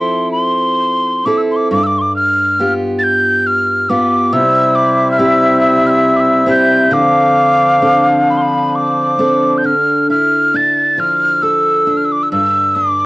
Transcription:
0.00 1.74 F3 medium
0.00 1.25 C4 soft
0.00 1.26 E4 soft
0.00 1.26 A4 medium
0.00 0.31 C6 medium
0.32 1.27 C6 medium
1.25 1.79 C4 soft
1.25 1.80 E4 medium
1.25 1.80 A4 medium
1.25 1.39 D6 medium
1.38 1.40 E6 soft
1.51 1.57 C6 soft
1.56 1.71 D6 medium
1.71 4.33 G2 medium
1.71 1.85 D6 medium
1.83 2.00 D6 medium
1.83 1.88 E6 medium
1.98 2.02 C6 medium
1.98 2.15 D6 medium
2.16 2.73 F6 loud
2.59 3.88 B3 soft
2.59 3.89 F4 soft
2.59 3.90 G4 medium
2.99 3.05 A6 medium
3.04 3.48 G6 loud
3.47 3.91 F6 medium
3.89 4.41 B3 medium
3.89 4.41 F4 medium
3.89 5.19 G4 medium
3.89 4.35 D6 medium
4.33 6.91 C3 medium
4.33 6.90 G3 medium
4.33 6.90 E4 medium
4.33 9.62 C5 medium
4.33 6.93 E5 loud
4.33 4.77 E6 loud
4.75 5.11 D6 medium
5.12 5.20 F6 medium
5.18 6.46 C4 medium
5.18 6.46 E4 medium
5.18 6.47 G4 medium
5.18 5.60 E6 medium
5.61 5.88 E6 loud
5.87 6.18 E6 medium
5.87 5.91 F6 medium
6.16 6.22 D6 medium
6.16 6.49 E6 medium
6.46 7.81 C4 medium
6.46 7.00 E4 medium
6.46 7.01 G4 medium
6.50 6.95 G6 medium
6.91 9.64 D3 medium
6.91 9.63 F3 medium
6.91 9.63 D4 medium
6.91 9.20 F5 loud
6.91 8.06 D6 medium
7.82 9.18 C4 soft
7.82 9.19 D4 medium
7.82 9.19 A4 medium
8.30 8.39 B5 medium
8.37 8.43 C6 medium
8.42 8.77 B5 medium
8.76 9.59 D6 medium
9.19 9.73 C4 soft
9.19 10.09 D4 soft
9.19 11.42 A4 medium
9.58 9.67 G6 medium
9.64 13.05 D3 medium
9.64 10.10 F6 medium
10.10 12.40 E4 soft
10.10 10.57 F6 medium
10.54 11.86 D4 soft
10.54 11.01 A6 medium
10.98 12.40 F3 medium
10.98 11.44 F6 medium
11.42 12.40 A4 medium
11.42 11.98 E6 medium
11.87 12.76 D4 soft
11.97 12.06 F6 medium
12.05 12.13 E6 medium
12.12 12.24 D6 medium
12.23 12.31 E6 medium
12.32 13.05 G2 medium
12.32 12.77 E6 medium
12.75 13.05 D4 soft
12.75 13.05 D6 medium

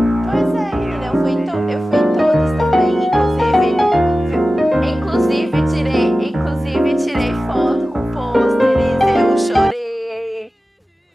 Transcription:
0.00 0.27 A#1 medium
0.00 0.27 A#2 medium
0.33 0.60 F3 soft
0.33 0.60 G3 soft
0.33 0.60 C4 soft
0.33 0.60 C#4 soft
0.33 0.60 D#4 medium
0.72 1.07 A#1 medium
1.13 1.40 F3 soft
1.13 1.40 G3 soft
1.13 1.40 C4 soft
1.13 1.40 C#4 soft
1.13 1.40 D#4 medium
1.53 1.87 G#2 medium
1.92 2.20 F#3 soft
1.92 2.20 G#3 soft
1.92 2.20 A#3 soft
1.92 2.20 C4 soft
1.92 2.17 D4 medium
1.92 2.20 F4 medium
1.92 2.17 D5 medium
2.19 2.57 D#4 medium
2.19 2.60 D#5 medium
2.33 2.68 D#2 medium
2.33 2.68 D#3 medium
2.60 2.73 A#4 medium
2.60 2.74 A#5 medium
2.73 3.00 F#3 soft
2.73 3.00 G#3 soft
2.73 3.00 A#3 soft
2.73 3.00 C4 soft
2.73 3.00 F4 medium
2.73 3.11 F#4 medium
2.73 3.14 F#5 medium
3.12 3.47 D#2 medium
3.12 3.38 G#4 medium
3.12 3.39 G#5 medium
3.39 3.53 A#4 medium
3.39 3.52 A#5 medium
3.53 3.80 F#3 soft
3.53 3.80 G#3 soft
3.53 3.80 A#3 soft
3.53 3.80 C4 soft
3.53 3.81 F4 medium
3.53 3.78 F#4 medium
3.53 3.80 F#5 medium
3.79 3.93 G#4 medium
3.79 3.93 G#5 medium
3.92 4.28 D#2 medium
3.92 4.33 F4 medium
3.92 4.54 F5 medium
4.33 4.60 F#3 medium
4.33 4.60 G#3 soft
4.33 4.60 A#3 soft
4.33 4.61 C4 soft
4.33 4.61 F4 medium
4.58 4.73 D#4 medium
4.58 4.73 D#5 medium
4.72 5.08 D#2 medium
4.72 5.12 C4 medium
4.72 5.89 C5 medium
5.13 5.40 F#3 medium
5.13 5.40 G#3 soft
5.13 5.41 A#3 soft
5.13 5.41 C4 soft
5.13 5.41 F4 medium
5.53 5.88 D#2 medium
5.53 5.88 D#3 medium
5.93 6.21 F#3 medium
5.93 6.21 G#3 soft
5.93 6.21 A#3 soft
5.93 6.21 C4 soft
5.93 6.21 F4 medium
6.34 6.68 D#2 medium
6.74 7.01 G3 medium
6.74 7.01 C4 soft
6.74 7.01 C#4 soft
6.74 7.01 D#4 soft
6.74 7.02 F4 medium
7.15 7.49 A#1 medium
7.55 7.81 G3 soft
7.55 7.82 C4 soft
7.55 7.82 C#4 soft
7.55 7.82 D#4 soft
7.55 7.82 F4 medium
7.95 8.29 A#1 medium
8.34 8.61 G#3 medium
8.34 8.61 A#3 soft
8.34 8.60 C4 soft
8.34 8.61 D4 soft
8.34 8.62 G4 medium
8.34 8.61 A#4 medium
8.60 8.98 C4 medium
8.60 8.97 C5 medium
8.75 9.09 F1 medium
9.01 9.14 G4 medium
9.01 9.15 G5 medium
9.15 9.42 G#3 soft
9.15 9.42 A#3 soft
9.15 9.42 C4 soft
9.15 9.42 D4 soft
9.15 9.53 F4 medium
9.15 9.42 G4 medium
9.15 9.56 F5 medium
9.55 9.71 F1 medium
9.55 9.71 G4 medium
9.55 9.71 G5 medium

